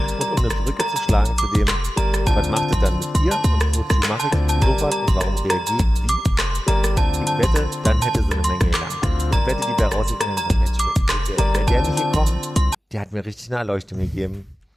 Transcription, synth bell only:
0.21 0.35 A#5 medium
0.37 0.48 C6 medium
0.80 0.93 A#5 medium
0.96 1.07 A#5 medium
1.38 1.52 D6 medium
1.68 1.82 C6 medium
1.97 2.11 A#5 medium
2.27 2.40 A5 loud
2.56 2.70 A5 medium
2.73 2.83 C6 medium
3.15 3.29 C6 medium
3.31 3.42 A5 medium
3.44 3.58 C6 medium
3.90 4.01 C6 medium
4.20 4.30 A5 medium
4.49 4.60 A5 medium
4.62 4.76 A#5 medium
4.92 5.05 A#5 medium
5.08 5.19 C6 medium
5.50 5.64 A#5 medium
5.67 5.78 A#5 medium
6.09 6.23 D6 medium
6.39 6.52 C6 medium
6.68 6.82 A#5 medium
6.97 7.11 A5 loud
7.27 7.41 A5 medium
7.43 7.54 C6 medium
7.85 7.99 C6 medium
8.02 8.13 A5 medium
8.44 8.58 C6 medium
8.74 8.87 D6 medium
9.03 9.17 C6 medium
9.32 9.46 A#5 loud
9.62 9.76 A#5 medium
9.79 9.89 C6 medium
10.21 10.35 A#5 medium
10.37 10.48 A#5 medium
10.80 10.93 D6 medium
11.09 11.23 C6 medium
11.38 11.52 A#5 medium
11.68 11.82 A5 loud
11.97 12.11 A5 medium
12.13 12.24 C6 medium
12.56 12.70 C6 medium

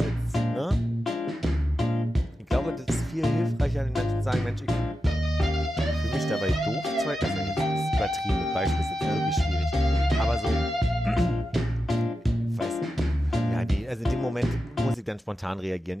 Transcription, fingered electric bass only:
0.00 0.28 A#1 medium
0.35 0.50 A#2 medium
0.71 1.00 A#2 medium
1.43 1.72 D2 loud
1.79 2.08 A#2 medium
2.88 3.03 A#1 medium
3.24 3.53 A#2 medium
3.60 3.89 A#1 medium
3.96 4.54 G#1 medium
4.68 4.83 A#1 medium
5.04 5.62 D#2 medium
5.77 6.06 D#2 medium
6.13 6.27 D#3 medium
6.49 6.78 D#3 medium
7.22 7.50 G2 medium
7.58 7.86 D#3 loud
8.65 8.80 D#2 medium
9.02 9.31 D#3 medium
9.37 9.66 D#2 medium
9.73 10.31 C#2 medium
10.46 10.61 D#2 medium
10.82 11.40 A#1 loud
11.53 11.82 A#1 medium
11.89 12.04 A#2 medium
12.26 12.55 A#2 medium
12.97 13.27 D2 medium
13.34 13.63 A#2 medium
14.42 14.57 A#1 medium
14.78 14.94 A#2 medium

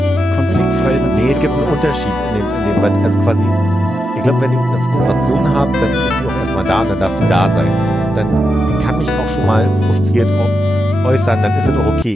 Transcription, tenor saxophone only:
0.00 0.19 D4 loud
0.17 0.54 E4 medium
0.54 1.30 E4 medium
1.28 1.67 D4 medium
1.66 2.39 B3 loud
2.40 3.09 E4 medium
5.74 5.95 C5 loud
5.93 6.10 B4 loud
6.10 6.18 A4 loud
6.29 6.45 G4 medium
6.47 6.55 G4 medium
6.66 6.86 E4 loud
6.85 7.02 D4 medium
7.03 7.19 C4 medium
7.21 7.60 E4 medium
7.59 8.32 C4 medium
9.08 9.76 B3 medium
9.82 9.98 B3 medium
10.19 10.94 D4 medium
10.93 11.24 E4 medium
11.22 11.30 F4 medium
11.29 11.67 F#4 medium
11.66 12.02 E4 loud

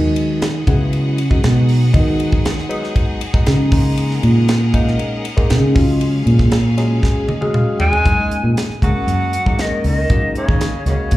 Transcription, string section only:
0.00 3.69 F#4 medium
0.00 8.01 G#4 medium
0.00 5.72 D#5 medium
0.00 3.69 F#5 medium
3.71 5.73 A#4 medium
3.71 5.73 F#5 medium
5.76 8.03 F#3 medium
5.76 8.03 C#4 medium
5.76 8.03 F5 medium

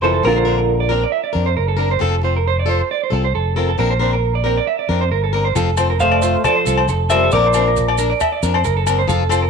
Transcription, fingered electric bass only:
0.00 0.20 F1 medium
0.24 1.04 A#1 medium
1.35 1.55 F2 medium
1.57 1.97 F#1 medium
2.01 2.81 F1 medium
3.12 3.32 C2 medium
3.34 3.74 F1 medium
3.79 4.58 A#1 medium
4.89 5.09 F2 medium
5.11 5.51 G1 medium
5.56 6.35 F1 medium
6.67 6.86 C2 medium
6.89 7.28 F1 medium
7.33 8.12 A#1 medium
8.43 8.63 F2 medium
8.65 9.05 F#1 medium
9.09 9.50 F1 medium

